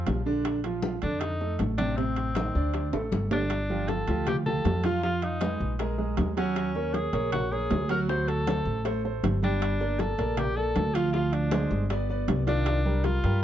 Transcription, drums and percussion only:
0.07 high bongo soft
0.07 low bongo medium
0.07 high conga medium
0.07 high timbale medium
0.07 low timbale medium
0.26 high bongo soft
0.45 high bongo medium
0.45 high conga soft
0.45 high timbale loud
0.64 high bongo soft
0.64 high conga soft
0.64 high timbale medium
0.82 high bongo medium
0.82 high conga medium
1.02 high conga soft
1.02 high timbale medium
1.21 high bongo medium
1.21 high conga soft
1.21 high timbale medium
1.41 high bongo soft
1.41 high conga soft
1.59 high bongo soft
1.59 low bongo medium
1.59 high conga medium
1.59 high timbale medium
1.78 high bongo soft
1.78 high conga medium
1.78 high timbale medium
1.98 high bongo medium
1.98 high conga soft
2.16 high bongo soft
2.16 high conga soft
2.16 high timbale medium
2.35 high bongo medium
2.35 high conga loud
2.35 high timbale medium
2.55 high conga soft
2.74 high bongo medium
2.74 high conga soft
2.74 high timbale medium
2.93 high bongo medium
2.93 high conga soft
2.93 high timbale medium
3.12 high bongo medium
3.12 high conga medium
3.31 low bongo loud
3.31 low timbale loud
3.50 high bongo medium
3.50 high conga soft
3.50 high timbale loud
3.70 high bongo soft
3.70 high conga soft
3.88 high bongo medium
3.88 high conga medium
3.88 high timbale medium
4.08 high bongo soft
4.08 high conga soft
4.08 high timbale medium
4.27 high bongo medium
4.27 high conga soft
4.27 low conga medium
4.27 high timbale loud
4.46 high conga soft
4.46 low conga medium
4.65 high bongo soft
4.65 low bongo medium
4.65 high conga medium
4.65 high timbale medium
4.65 low timbale medium
4.84 high bongo soft
4.84 high conga medium
4.84 high timbale medium
5.03 high bongo medium
5.03 high conga soft
5.22 high bongo soft
5.22 high conga soft
5.22 high timbale medium
5.41 high bongo medium
5.41 high conga loud
5.41 high timbale medium
5.61 high bongo soft
5.79 high bongo medium
5.79 high conga soft
5.79 high timbale medium
5.99 high conga soft
6.17 high bongo soft
6.17 low bongo medium
6.17 high conga medium
6.17 high timbale loud
6.17 low timbale medium
6.37 high bongo soft
6.37 high conga soft
6.37 high timbale medium
6.56 high bongo medium
6.56 high conga soft
6.56 high timbale loud
6.75 high bongo soft
6.75 high conga soft
6.94 high bongo medium
6.94 high conga medium
6.94 high timbale medium
7.13 high bongo soft
7.13 high conga soft
7.13 high timbale medium
7.32 high bongo medium
7.32 high conga soft
7.32 low conga medium
7.32 high timbale loud
7.53 high conga soft
7.71 high bongo soft
7.71 low bongo medium
7.71 high conga medium
7.71 high timbale medium
7.71 low timbale medium
7.89 high bongo soft
7.89 high timbale medium
8.09 high bongo medium
8.09 high conga soft
8.28 high bongo soft
8.28 high conga soft
8.28 high timbale medium
8.47 high bongo medium
8.47 high conga loud
8.47 high timbale medium
8.67 high bongo soft
8.85 high bongo medium
8.85 high conga soft
8.85 high timbale medium
9.05 high conga soft
9.24 high bongo soft
9.24 low bongo medium
9.24 high conga medium
9.24 high timbale loud
9.24 low timbale medium
9.43 high bongo soft
9.43 high conga soft
9.43 high timbale medium
9.62 high bongo medium
9.62 high conga soft
9.62 high timbale loud
9.81 high bongo soft
9.81 high conga soft
9.99 high bongo medium
9.99 high conga medium
9.99 high timbale medium
10.18 high bongo soft
10.18 high conga soft
10.18 high timbale medium
10.37 high bongo medium
10.37 high conga soft
10.37 low conga medium
10.37 high timbale loud
10.57 high conga soft
10.76 high bongo soft
10.76 low bongo medium
10.76 high conga medium
10.76 high timbale medium
10.95 high bongo soft
10.95 high timbale loud
11.14 high bongo medium
11.14 high conga soft
11.33 high bongo soft
11.33 high conga soft
11.33 high timbale medium
11.51 high bongo medium
11.51 high conga loud
11.51 high timbale loud
11.71 high bongo soft
11.90 high bongo medium
11.90 high conga soft
11.90 high timbale medium
12.09 high conga soft
12.28 high bongo soft
12.28 low bongo medium
12.28 high conga medium
12.28 high timbale loud
12.28 low timbale medium
12.47 high bongo soft
12.47 high conga soft
12.47 high timbale medium
12.66 high bongo medium
12.66 high conga soft
12.66 high timbale loud
12.86 high bongo soft
12.86 high conga soft
13.04 high bongo medium
13.04 high conga medium
13.04 high timbale medium
13.24 high bongo soft
13.24 high conga soft
13.24 high timbale medium

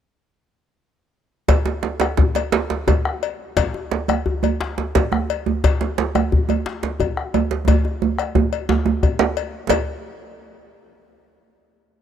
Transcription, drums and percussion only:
1.48 bombo low medium
1.48 cowbell medium
1.48 djembe slap medium
1.48 djembe bass medium
1.65 djembe slap medium
1.65 djembe tone soft
1.83 bombo rim soft
1.83 djembe slap medium
2.00 bombo rim medium
2.00 cowbell soft
2.00 djembe slap medium
2.17 bombo low loud
2.17 djembe slap medium
2.17 djembe bass medium
2.35 cowbell medium
2.35 djembe slap medium
2.52 djembe slap loud
2.52 djembe slap medium
2.70 djembe slap medium
2.70 djembe tone soft
2.87 bombo rim soft
2.87 bombo low medium
2.87 cowbell soft
2.87 djembe slap medium
2.87 djembe bass medium
3.05 bombo rim medium
3.23 cowbell soft
3.57 bombo low medium
3.57 cowbell medium
3.57 djembe slap medium
3.57 djembe bass medium
3.74 djembe tone medium
3.91 bombo rim soft
3.91 djembe slap medium
4.08 bombo rim medium
4.08 cowbell soft
4.08 djembe tone medium
4.26 djembe bass medium
4.43 cowbell soft
4.43 djembe tone medium
4.61 djembe slap medium
4.78 djembe slap medium
4.78 djembe tone soft
4.95 bombo rim soft
4.95 bombo low medium
4.95 cowbell soft
4.95 djembe slap medium
4.95 djembe bass medium
5.12 bombo rim medium
5.12 djembe tone medium
5.30 cowbell soft
5.46 djembe tone medium
5.64 bombo low medium
5.64 cowbell medium
5.64 djembe slap medium
5.64 djembe bass medium
5.81 djembe slap medium
5.81 djembe tone soft
5.98 bombo rim soft
5.98 djembe slap medium
6.15 bombo rim medium
6.15 cowbell soft
6.15 djembe tone medium
6.32 bombo low medium
6.32 djembe bass medium
6.49 cowbell soft
6.49 djembe tone medium
6.66 djembe slap medium
6.83 djembe slap medium
6.83 djembe tone soft
7.00 bombo rim soft
7.00 bombo low medium
7.00 cowbell soft
7.00 djembe bass medium
7.17 bombo rim medium
7.34 cowbell soft
7.34 djembe tone medium
7.51 djembe slap medium
7.68 bombo low medium
7.68 cowbell medium
7.68 djembe slap medium
7.68 djembe tone loud
7.68 djembe bass medium
7.85 djembe tone medium
8.02 djembe tone medium
8.18 bombo rim medium
8.18 cowbell soft
8.35 bombo rim soft
8.35 bombo low medium
8.35 djembe tone medium
8.35 djembe bass medium
8.53 cowbell soft
8.69 djembe slap medium
8.69 djembe tone loud
8.85 djembe slap soft
8.85 djembe tone medium
9.03 bombo rim soft
9.03 bombo low medium
9.03 cowbell soft
9.03 djembe bass medium
9.19 bombo rim medium
9.19 djembe slap loud
9.37 cowbell soft
9.69 bombo low medium
9.69 cowbell medium
9.69 djembe slap loud
9.69 djembe bass medium

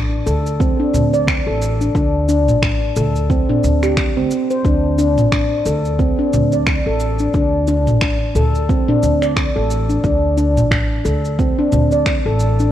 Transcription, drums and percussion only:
0.27 cabasa medium
0.47 cabasa soft
0.60 kick loud
0.60 cabasa soft
0.95 mid tom medium
0.95 cabasa medium
1.14 cabasa soft
1.28 finger snap loud
1.28 kick loud
1.28 cabasa soft
1.62 cabasa medium
1.81 cabasa soft
1.95 kick loud
1.95 cabasa soft
2.29 cabasa medium
2.49 mid tom medium
2.49 cabasa soft
2.62 finger snap loud
2.62 kick medium
2.62 cabasa soft
2.96 mid tom medium
2.96 cabasa medium
3.16 cabasa soft
3.30 kick loud
3.30 cabasa soft
3.49 mid tom medium
3.64 cabasa medium
3.83 finger snap soft
3.83 cabasa soft
3.97 finger snap medium
3.97 kick loud
3.97 cabasa soft
4.31 cabasa medium
4.51 cabasa soft
4.65 kick medium
4.65 cabasa soft
4.99 cabasa medium
5.18 mid tom medium
5.18 cabasa soft
5.32 finger snap loud
5.32 kick medium
5.32 cabasa soft
5.66 cabasa medium
5.85 cabasa soft
5.99 kick medium
5.99 cabasa soft
6.33 mid tom medium
6.33 cabasa medium
6.52 cabasa soft
6.66 finger snap medium
6.66 kick medium
6.66 cabasa soft
7.00 cabasa medium
7.19 cabasa soft
7.34 kick medium
7.34 cabasa soft
7.68 cabasa medium
7.87 mid tom medium
7.87 cabasa soft
8.01 finger snap loud
8.01 kick medium
8.01 cabasa soft
8.35 mid tom medium
8.35 cabasa medium
8.55 cabasa soft
8.69 kick loud
8.69 cabasa soft
8.88 mid tom medium
9.03 cabasa medium
9.22 finger snap soft
9.22 cabasa soft
9.37 finger snap loud
9.37 kick medium
9.37 cabasa soft
9.71 cabasa medium
9.90 cabasa soft
10.04 kick medium
10.04 cabasa soft
10.38 cabasa medium
10.57 mid tom medium
10.57 cabasa soft
10.71 finger snap loud
10.71 kick medium
10.71 cabasa soft
11.05 cabasa medium
11.25 cabasa soft
11.39 kick medium
11.39 cabasa soft
11.72 mid tom medium
11.72 cabasa medium
11.91 cabasa soft
12.06 finger snap medium
12.06 kick medium
12.06 cabasa soft
12.40 cabasa medium
12.59 cabasa soft

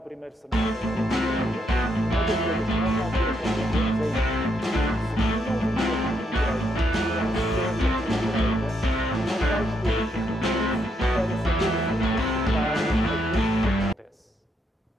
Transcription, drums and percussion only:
0.52 kick loud
0.52 open hi-hat medium
1.10 snare loud
1.10 open hi-hat medium
1.69 kick loud
1.69 open hi-hat medium
2.13 kick loud
2.27 snare loud
2.27 open hi-hat medium
2.71 kick loud
2.86 kick medium
2.86 open hi-hat medium
3.15 kick loud
3.32 snare soft
3.44 snare loud
3.44 open hi-hat medium
3.73 kick loud
4.03 open hi-hat medium
4.17 kick loud
4.62 snare loud
4.62 open hi-hat medium
4.75 kick loud
5.19 kick loud
5.19 open hi-hat soft
5.78 snare loud
5.78 open hi-hat medium
6.35 kick loud
6.35 open hi-hat medium
6.79 kick loud
6.93 snare loud
6.93 open hi-hat medium
7.37 kick medium
7.52 kick medium
7.52 open hi-hat medium
7.81 kick loud
7.96 snare soft
8.09 snare loud
8.09 open hi-hat medium
8.39 kick loud
8.69 open hi-hat medium
8.83 kick loud
9.13 snare soft
9.26 snare loud
9.26 open hi-hat medium
9.41 kick loud
9.84 kick loud
9.84 open hi-hat medium
10.42 snare loud
10.42 open hi-hat soft
11.01 kick medium
11.01 open hi-hat medium
11.45 kick loud
11.59 snare loud
11.59 open hi-hat medium
12.03 kick loud
12.17 kick loud
12.17 open hi-hat medium
12.47 kick loud
12.75 snare loud
12.75 open hi-hat medium
12.90 kick loud
13.33 kick medium
13.33 open hi-hat medium
13.63 kick medium
13.79 snare soft

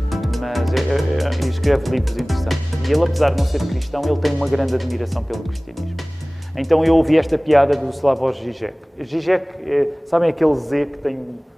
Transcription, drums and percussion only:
0.12 closed hi-hat medium
0.12 low conga medium
0.23 kick loud
0.23 muted conga medium
0.33 cross-stick medium
0.33 closed hi-hat medium
0.55 closed hi-hat medium
0.67 muted conga medium
0.77 snare loud
0.77 closed hi-hat medium
0.77 high conga medium
0.99 cross-stick medium
0.99 closed hi-hat medium
0.99 muted conga medium
0.99 high conga medium
1.20 closed hi-hat medium
1.32 snare soft
1.42 open hi-hat loud
1.42 muted conga medium
1.64 kick loud
1.64 closed hi-hat medium
1.75 muted conga medium
1.86 closed hi-hat medium
1.86 high conga medium
1.86 low conga medium
1.97 kick loud
2.07 cross-stick medium
2.07 closed hi-hat medium
2.19 muted conga medium
2.29 kick medium
2.29 open hi-hat medium
2.51 snare loud
2.51 closed hi-hat medium
2.51 muted conga medium
2.51 high conga medium
2.73 cross-stick medium
2.73 closed hi-hat medium
2.73 high conga medium
2.84 snare soft
2.94 closed hi-hat medium
2.94 muted conga medium
3.06 cross-stick medium
3.06 high conga medium
3.16 open hi-hat loud
3.28 cross-stick medium
3.28 muted conga medium
3.38 kick loud
3.38 closed hi-hat medium
3.38 crash medium
3.60 closed hi-hat medium
3.60 low conga medium
3.72 kick loud
3.82 closed hi-hat medium
4.03 closed hi-hat medium
4.25 snare loud
4.25 closed hi-hat medium
4.25 high conga medium
4.47 closed hi-hat medium
4.47 high conga medium
4.68 closed hi-hat medium
4.80 snare soft
4.90 closed hi-hat medium
5.12 kick loud
5.12 closed hi-hat medium
5.33 closed hi-hat medium
5.33 low conga medium
5.45 kick loud
5.55 closed hi-hat medium
5.77 closed hi-hat medium
5.99 snare loud
5.99 closed hi-hat medium
5.99 high conga medium
6.21 closed hi-hat medium
6.21 high conga medium
6.42 closed hi-hat medium
6.54 high conga medium
6.64 closed hi-hat medium
6.86 kick loud
6.86 closed hi-hat medium
7.08 closed hi-hat medium
7.08 low conga medium
7.19 kick loud
7.29 closed hi-hat medium
7.51 closed hi-hat medium
7.73 snare loud
7.73 closed hi-hat medium
7.73 high conga medium
7.94 closed hi-hat medium
7.94 high conga medium
8.16 closed hi-hat medium
8.28 snare soft
8.38 closed hi-hat soft
8.60 kick loud
8.60 closed hi-hat medium
8.81 closed hi-hat soft
8.81 low conga medium
8.93 kick loud
9.03 closed hi-hat medium
9.25 closed hi-hat medium
9.47 snare loud
9.47 closed hi-hat medium
9.47 high conga medium
9.68 closed hi-hat soft
9.68 high conga medium
9.90 closed hi-hat medium
10.02 high conga medium
10.12 closed hi-hat medium

